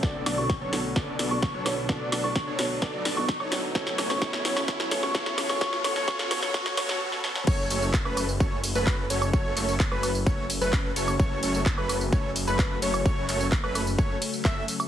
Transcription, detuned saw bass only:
\new Staff \with { instrumentName = "Detuned saw bass" } { \clef bass \time 4/4 \key fis \minor \tempo 4 = 129 b,,8 b,,8. b,,8. b,,8 b,,8. b,,8. | b,,8 b,,8. b,,8. b,,8 b,,8. b,,8. | a,,8 a,,8 a,,8 a,,8 a,,8 a,,8 a,,8 a,,8 | a,,8 a,,8 a,,8 a,,8 a,,8 a,,8 r4 |
fis,,8 fis,,8. fis,,8. fis,,8. fis,,8. fis,,8 | fis,,8 fis,,8. fis,,8. fis,,8. fis,,8. fis,,8 | fis,,8 fis,,8. fis,,8. fis,,8. fis,,8. fis,,8 | fis,,8 fis,,8. fis,,8. fis,,16 r8. fis,,16 r8. | }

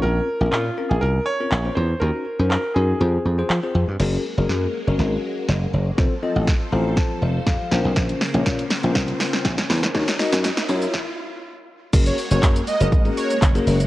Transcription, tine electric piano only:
\new Staff \with { instrumentName = "Tine electric piano" } { \time 4/4 \key ges \lydian \tempo 4 = 121 << { r1 | r1 | r1 | r4. bes''8 a''8 f''8 f''4 |
r1 | r1 | r1 | } \\ { <c' des' f' bes'>8 r16 <c' des' f' bes'>8 r16 <c' des' f' bes'>8. r8 <c' des' f' bes'>16 r16 <c' des' f' c''>8 r16 | <des' ees' ges' bes'>8 r16 <des' ees' ges' c''>8 r16 <des' ees' ges' bes'>8 <c' f' aes' c''>8 r16 <c' f' aes' c''>16 r16 <c' f' aes' c''>8 r16 | <des' ges' aes' bes'>8 r16 <des' ges' aes' bes'>8 r8 <des' ges' aes' bes'>4~ <des' ges' aes' bes'>16 r4 | <c' f' a' c''>16 r16 <c' f' a' ees''>8 r8 <c' f' a' c''>4~ <c' f' a' c''>16 r8. <des' f' bes' c''>8~ |
<des' f' bes' c''>8 r16 <des' f' bes' des''>8 r8 <des' f' bes' c''>4~ <des' f' bes' c''>16 r4 | <ees' ges' bes' des''>16 r16 <ees' ges' bes' ees''>8 r8 <ees' ges' bes' des''>8 r2 | <bes des' ges' aes' bes'>8 r16 <bes des' ges' aes' bes'>8 r8 <bes des' ges' aes' bes'>16 r16 <bes des' ges' aes' bes'>8 r8 <bes des' ges' aes' bes'>8 r16 | } >> }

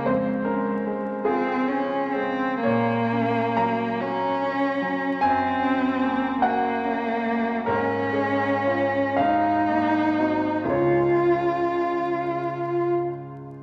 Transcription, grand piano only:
<<
  \new Staff \with { instrumentName = "Grand piano" } { \time 6/8 \key des \major \tempo 4. = 44 c''8 bes'4 aes'4. | des''4 bes''2 | aes''4. ges''4. | bes'8 aes'4 f''4 ees''8 |
des''4. r4. | }
  \new Staff \with { instrumentName = "Grand piano" } { \time 6/8 \key des \major f,8 des'8 aes8 f'8 des'8 aes8 | bes,8 des'8 ges8 ges'8 des'8 ges8 | ges,8 des'8 bes8 ges'8 des'8 bes8 | aes,8 aes8 <des' f'>8 aes,8 bes8 <c' ges'>8 |
<des, aes des' f'>2. | }
>>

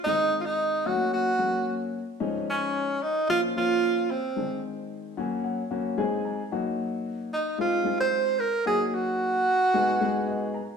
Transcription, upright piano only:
\new Staff \with { instrumentName = "Upright piano" } { \time 4/4 \key ees \dorian \tempo 4 = 112 << { r1 | r1 | r4. aes''8 ges''8 ges''8 aes''8 bes''8 | r1 |
r2. ees''8 bes''8 | } \\ { <ees aes c' ees'>4. <ges a bes des' ges'>4 <ges aes bes des' ges'>4 r8 | <f aes des' ees'>4. r8 <f bes des' f'>8 <f bes des' f'>4 r8 | <ees aes c' d' ees'>4. <ges bes des' ges'>4 <ges bes des' ges'>8 <aes c' ees' aes'>4 | <ges bes ees' ges'>4. r8 <aes c' ees' f'>8 <aes c' ees' f'>4 r8 |
<ges bes ees' ges'>4. r8 <aes ces' ees' aes'>8 <aes ces' ees' aes'>4 r8 | } >> }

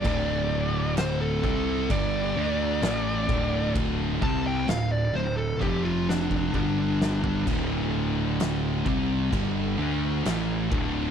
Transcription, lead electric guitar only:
\new Staff \with { instrumentName = "Lead electric guitar" } { \time 4/4 \key d \minor \tempo 4 = 65 d''4 c''16 a'8. d''2 | r8 a''16 g''16 f''16 d''16 c''16 a'16 g'16 f'16 d'8 d'4 | r1 | }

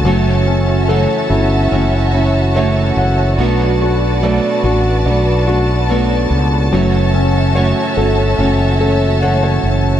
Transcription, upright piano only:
\new Staff \with { instrumentName = "Upright piano" } { \time 4/4 \key fis \phrygian \tempo 4 = 72 << { r2. e''8 fis''8 | r1 | r2. fis''16 cis''8. | } \\ { fis8 cis'8 a'8 e'8 cis'8 e'8 cis''4 | b8 fis'8 d''8 fis'8 d''8 fis'8 b4 | fis8 cis'8 cis''8 a'8 cis'8 a'8 cis''4 | } >> }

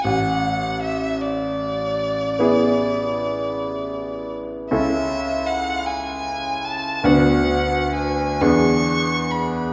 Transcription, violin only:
\new Staff \with { instrumentName = "Violin" } { \time 12/8 \key e \mixolydian \tempo 4. = 51 fis''4 e''8 d''1 r8 | e''4 fis''8 gis''4 a''8 fis''4 gis''8 cis'''4 b''8 | }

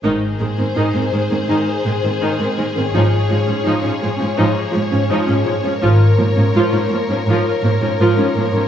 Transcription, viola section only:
\new Staff \with { instrumentName = "Viola section" } { \clef bass \time 4/4 \key aes \major \tempo 4 = 83 <ees ees'>16 r16 <ees aes>16 <ees c'>16 <ees ees'>16 <ees c'>16 <ees aes>16 <ees c'>16 <ees ees'>16 r16 <ees aes>16 <ees c'>16 <ees ees'>16 <ees c'>16 <ees aes>16 <ees c'>16 | <f ees'>16 r16 <f aes>16 <f des'>16 <f ees'>16 <f des'>16 <f aes>16 <f des'>16 <f ees'>16 r16 <f aes>16 <f des'>16 <f ees'>16 <f des'>16 <f aes>16 <f des'>16 | <f f'>16 r16 <f bes>16 <f des'>16 <f f'>16 <f des'>16 <f bes>16 <f des'>16 <f f'>16 r16 <f bes>16 <f des'>16 <f f'>16 <f des'>16 <f bes>16 <f des'>16 | }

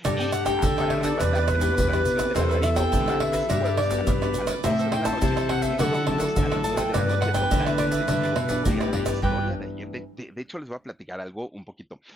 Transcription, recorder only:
\new Staff \with { instrumentName = "Recorder" } { \time 4/4 \key g \major \tempo 4 = 105 g'4 a'4 b'2 | a'2 g'4. r8 | c''2 a'2 | b'2. g'4 |
b'8 r2. r8 | }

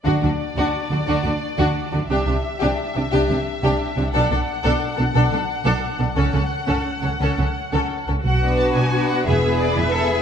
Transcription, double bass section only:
\new Staff \with { instrumentName = "Double bass section" } { \clef bass \time 6/8 \key d \lydian \tempo 4. = 117 d,8 d,8 r8 d,8 r8 d,8 | d,8 d,8 r8 d,8 r8 d,8 | c,8 c,8 r8 c,8 r8 c,8 | c,8 c,8 r8 c,8 r8 c,8 |
b,,8 b,,8 r8 b,,8 r8 b,,8 | b,,8 b,,8 r8 b,,8 r8 b,,8 | cis,8 cis,8 r8 cis,8 r8 cis,8 | cis,8 cis,8 r8 cis,8 r8 cis,8 |
b,,4. b,,4. | e,,4. e,,4. | }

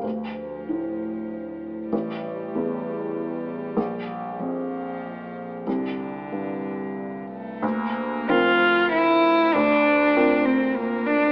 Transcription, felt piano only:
\new Staff \with { instrumentName = "Felt piano" } { \clef bass \time 3/4 \key bes \lydian \tempo 4 = 96 d,4 a,2 | a,,4 e,2 | bes,,4 f,2 | c,4 g,2 |
d,4 <f c' bes'>2 | d,4 <c' f' bes'>2 | }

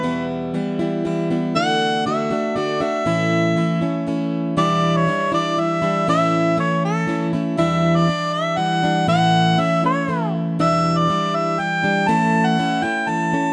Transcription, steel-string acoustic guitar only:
\new Staff \with { instrumentName = "Steel-string acoustic guitar" } { \time 3/4 \key e \dorian \tempo 4 = 120 <e, b, e g b e'>4 <e g b e'>8 <e g b e'>8 <e g b e'>8 <e g b e'>8 | <d a d' fis'>4 <d a d' fis'>8 <a d' fis'>8 <d a d' fis'>8 <a d' fis'>8 | <a, e a cis' e'>4 <e a cis' e'>8 <a cis' e'>8 <e a cis' e'>4 | <e, b, e g d' e'>4 <e g d' e'>8 <e g d' e'>8 <e g d' e'>8 <e g d' e'>8 |
<a, e a cis' e'>4 <e a cis' e'>4 <e a cis' e'>8 <a cis' e'>8 | <e, b, e g d' e'>4 <e g d' e'>4 <e g d' e'>8 <e g d' e'>8 | <a, e a cis' e'>4 <e a cis' e'>8 <a cis' e'>8 <e a cis' e'>4 | <e, b, e g d' e'>4 <e g d' e'>4 <e g d' e'>8 <e g d' e'>8 |
<a, e a cis' e'>4 <e a cis' e'>8 <a cis' e'>8 <e a cis' e'>8 <a cis' e'>8 | }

